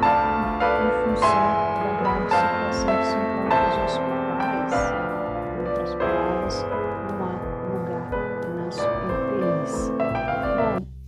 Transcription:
0.03 1.19 D2 medium
0.03 0.56 D5 medium
0.03 0.56 F5 medium
0.03 0.59 A5 loud
0.24 0.53 A3 medium
0.44 0.73 F4 medium
0.60 0.94 A4 medium
0.60 1.18 B4 medium
0.60 1.18 D5 medium
0.60 1.22 F5 loud
0.80 1.14 B3 medium
1.04 1.23 A3 soft
1.22 2.33 E1 medium
1.22 2.33 E2 medium
1.22 2.04 E5 loud
1.22 2.04 G#5 loud
1.22 2.08 C6 loud
1.43 1.72 G#3 medium
1.61 1.91 E4 medium
1.81 2.10 G#4 medium
1.98 2.28 B3 medium
2.05 2.34 B5 medium
2.16 2.35 G#3 medium
2.31 3.50 F2 medium
2.31 2.87 C5 medium
2.31 2.87 F5 medium
2.31 2.90 A5 loud
2.52 2.83 A3 medium
2.72 3.03 C4 medium
2.88 3.24 A4 medium
2.88 3.50 E5 loud
3.11 3.46 A3 medium
3.33 3.54 C3 soft
3.46 4.65 E2 medium
3.51 4.67 E1 medium
3.51 4.37 C5 medium
3.51 4.37 E5 medium
3.51 4.41 A5 loud
3.73 4.04 G3 medium
3.93 4.25 C4 soft
4.11 4.44 G4 medium
4.32 4.64 C4 soft
4.40 4.71 G5 medium
4.52 4.72 G3 soft
4.72 6.00 D2 medium
4.72 5.64 B4 medium
4.72 5.64 D5 medium
4.72 5.68 F5 medium
4.93 5.27 F3 soft
5.13 5.48 D4 soft
5.35 5.71 F4 soft
5.55 5.93 B3 soft
5.66 6.02 D5 medium
5.79 6.03 F3 soft
6.00 7.38 E1 medium
6.00 7.39 E2 medium
6.00 6.69 E4 medium
6.00 6.69 G#4 medium
6.00 6.73 C5 medium
6.26 6.64 E3 soft
6.49 6.88 B3 soft
6.71 7.11 G#3 soft
6.71 8.43 E4 soft
6.71 8.42 G#4 soft
6.71 8.11 B4 medium
6.96 7.34 E3 soft
7.20 7.57 B2 soft
7.43 7.80 E3 soft
7.68 8.04 B2 soft
7.91 8.27 B3 soft
8.12 8.51 G#3 soft
8.12 8.80 B4 medium
8.36 8.72 E3 soft
8.59 8.81 B2 soft
8.75 9.08 A0 soft
8.75 9.10 D5 medium
8.80 9.10 A1 medium
9.09 9.39 E3 soft
9.09 9.40 A3 soft
9.09 9.39 C4 soft
9.09 9.41 C5 medium
9.41 9.72 A0 soft
9.41 9.72 A1 soft
9.41 10.01 D5 medium
9.73 9.99 E3 soft
9.73 10.00 A3 soft
9.73 10.00 C4 soft
10.00 10.31 A0 medium
10.00 10.31 A1 soft
10.00 10.15 E5 medium
10.15 10.30 G5 medium
10.28 10.57 E3 soft
10.28 10.58 A3 soft
10.28 10.58 C4 soft
10.28 10.44 F5 medium
10.43 10.59 D5 medium
10.58 10.78 A0 soft
10.58 10.78 A1 soft
10.58 10.78 E5 medium

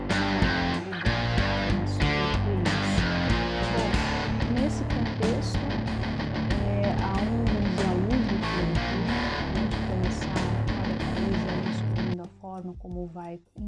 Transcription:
0.10 0.40 G1 loud
0.10 0.41 G2 loud
0.10 snare loud
0.10 china medium
0.42 0.72 F1 medium
0.42 0.73 F2 medium
0.42 kick loud
0.74 china medium
1.06 1.36 A#1 loud
1.06 1.37 A#2 loud
1.06 kick loud
1.38 1.68 G1 loud
1.38 1.69 G2 loud
1.38 kick loud
1.38 china medium
1.69 2.00 G1 medium
1.69 1.96 G2 medium
1.69 kick medium
2.01 2.31 D2 loud
2.01 2.33 D3 loud
2.01 kick loud
2.01 china medium
2.33 2.64 G1 medium
2.33 2.59 G2 medium
2.33 kick medium
2.65 2.95 G1 loud
2.65 2.97 G2 loud
2.65 snare loud
2.65 china medium
2.98 3.28 F1 medium
2.98 3.28 F2 medium
2.98 kick loud
3.28 3.90 A#1 loud
3.28 3.92 A#2 loud
3.28 kick loud
3.28 china medium
3.62 snare medium
3.78 snare medium
3.93 4.19 D1 medium
3.93 4.23 D2 medium
3.93 4.24 A2 medium
3.93 4.24 D3 loud
3.93 kick loud
3.93 crash loud
4.26 4.51 D1 medium
4.26 4.41 D2 medium
4.26 4.40 A2 medium
4.41 4.56 D2 medium
4.41 4.57 A2 medium
4.41 kick medium
4.57 5.09 D1 medium
4.57 4.86 D2 medium
4.57 4.87 A2 medium
4.57 kick medium
4.57 open hi-hat medium
4.90 5.06 D2 medium
4.90 5.06 A2 medium
4.90 kick medium
5.07 5.20 D2 medium
5.07 5.21 A2 medium
5.21 5.47 D1 medium
5.21 5.51 D2 medium
5.21 5.51 A2 medium
5.21 snare loud
5.21 open hi-hat medium
5.54 5.80 G1 medium
5.54 5.69 D2 medium
5.54 5.69 A2 medium
5.54 kick medium
5.70 5.85 D2 medium
5.70 5.85 A2 medium
5.86 6.11 D1 medium
5.86 6.01 D2 medium
5.86 6.00 A2 medium
5.86 open hi-hat medium
6.01 6.17 D2 medium
6.01 6.17 A2 medium
6.17 6.43 D1 medium
6.17 6.34 D2 medium
6.17 6.33 A2 medium
6.34 6.49 D2 medium
6.34 6.49 A2 medium
6.50 6.76 D1 medium
6.50 6.79 D2 medium
6.50 6.79 A2 medium
6.50 kick medium
6.50 open hi-hat medium
6.82 7.08 D1 medium
6.82 6.97 D2 medium
6.82 6.97 A2 medium
6.98 7.14 D2 medium
6.98 7.14 A2 medium
6.98 kick medium
7.14 7.66 D1 medium
7.14 7.44 D2 medium
7.14 7.44 A2 medium
7.14 kick medium
7.14 open hi-hat medium
7.47 7.61 D2 medium
7.47 7.61 A2 medium
7.47 kick medium
7.62 7.76 D2 medium
7.62 7.77 A2 medium
7.78 8.04 D1 medium
7.78 8.07 D2 medium
7.78 8.07 A2 medium
7.78 snare loud
7.78 open hi-hat medium
8.10 8.36 G#1 medium
8.10 8.25 D2 medium
8.10 8.25 A2 medium
8.10 kick medium
8.26 8.41 D2 medium
8.26 8.40 A2 medium
8.41 8.68 A1 medium
8.41 8.56 A2 medium
8.41 8.56 E3 medium
8.41 8.57 A3 loud
8.41 open hi-hat soft
8.59 8.74 A2 medium
8.59 8.75 E3 medium
8.75 9.01 A#1 medium
8.75 8.89 A#2 medium
8.75 8.89 F3 medium
8.75 8.89 A#3 medium
8.75 kick loud
8.91 9.04 A#2 medium
8.91 9.05 F3 medium
9.05 9.32 D1 medium
9.05 9.36 D2 medium
9.05 9.37 A2 medium
9.05 9.37 D3 medium
9.05 open hi-hat medium
9.38 9.64 D1 medium
9.38 9.54 D2 medium
9.38 9.54 A2 medium
9.55 9.70 D2 medium
9.55 9.70 A2 medium
9.55 kick medium
9.71 10.22 D1 medium
9.71 10.00 D2 medium
9.71 10.00 A2 medium
9.71 kick medium
9.71 open hi-hat medium
10.04 10.20 D2 medium
10.04 10.20 A2 medium
10.04 kick medium
10.21 10.35 D2 medium
10.21 10.35 A2 medium
10.34 10.60 D1 medium
10.34 10.65 D2 medium
10.34 10.65 A2 medium
10.34 snare loud
10.34 open hi-hat medium
10.67 10.93 G1 medium
10.67 10.83 D2 medium
10.67 10.83 A2 medium
10.67 kick medium
10.84 10.98 D2 medium
10.84 10.98 A2 medium
10.99 11.25 D1 medium
10.99 11.14 D2 medium
10.99 11.14 A2 medium
10.99 open hi-hat medium
11.15 11.31 D2 medium
11.15 11.30 A2 medium
11.32 11.57 A1 medium
11.32 11.46 D2 medium
11.32 11.46 A2 medium
11.48 11.62 D2 medium
11.48 11.62 A2 medium
11.63 11.92 D2 medium
11.63 11.93 A2 medium
11.96 12.11 D2 medium
11.96 12.10 A2 medium

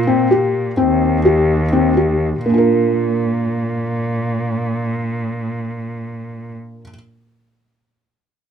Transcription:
0.00 0.80 A#2 medium
0.07 0.27 C4 medium
0.31 0.70 G4 medium
0.77 2.42 D#2 medium
0.77 1.17 C4 medium
1.25 1.65 G4 medium
1.73 1.93 C4 medium
1.97 2.38 G4 soft
2.45 6.53 A#2 medium
2.45 6.80 A#3 soft
2.49 6.84 D4 soft
2.54 6.88 F4 soft
2.58 6.92 A#4 soft

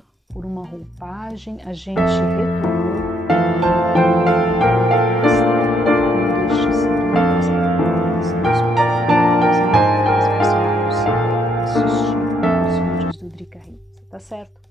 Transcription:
1.96 4.55 F2 soft
1.96 3.25 A4 soft
1.96 3.34 E5 medium
2.64 3.27 F3 soft
2.64 3.28 A3 soft
2.64 3.28 E4 soft
3.30 3.93 E3 soft
3.30 3.93 F3 soft
3.30 3.93 A3 soft
3.30 3.60 A4 soft
3.30 3.63 F5 medium
3.62 3.93 C5 soft
3.62 3.96 A5 medium
3.95 4.58 E3 soft
3.95 4.57 F3 soft
3.95 4.58 A3 soft
3.95 4.26 C5 soft
3.95 4.25 G5 medium
4.26 4.58 A4 soft
4.26 4.60 F5 medium
4.60 7.11 A#2 soft
4.60 4.91 A#4 soft
4.60 4.93 G5 medium
4.91 5.22 A4 soft
4.91 5.24 F5 medium
5.22 5.85 A3 soft
5.22 5.85 A#3 soft
5.22 5.85 D4 soft
5.22 5.84 F4 soft
5.22 5.83 D5 medium
5.86 6.48 A3 soft
5.86 6.49 A#3 soft
5.86 6.49 D4 soft
5.86 6.79 F4 soft
5.86 6.78 D5 soft
6.50 7.12 A3 soft
6.50 7.12 A#3 soft
6.50 7.12 D4 soft
7.13 8.39 F2 soft
7.13 8.40 A4 soft
7.13 8.48 F5 medium
7.79 8.42 E3 soft
7.79 8.42 F3 soft
7.79 8.42 A3 soft
8.43 9.71 A#2 soft
8.43 8.75 A#4 soft
8.43 8.78 G5 medium
8.77 9.08 D5 soft
8.77 9.10 A#5 medium
9.08 9.72 F3 soft
9.08 9.72 A#3 soft
9.08 9.73 D4 soft
9.08 9.40 D5 soft
9.08 9.43 A5 medium
9.42 9.73 A#4 soft
9.42 9.76 G5 medium
9.73 11.03 G#2 soft
9.73 10.06 C5 soft
9.73 10.05 G#5 medium
10.06 10.39 A#4 soft
10.06 10.40 G5 medium
10.40 11.05 G#3 soft
10.40 11.06 F4 soft
10.40 11.05 G#4 soft
10.40 11.05 F5 soft
10.40 11.06 G5 soft
11.06 12.39 A#2 soft
11.06 12.05 A4 soft
11.06 12.05 F5 soft
11.75 12.41 A3 soft
11.75 12.41 A#3 soft
11.75 12.41 D4 soft
12.43 13.12 F2 soft
12.43 13.12 A4 soft
12.43 13.12 E5 medium

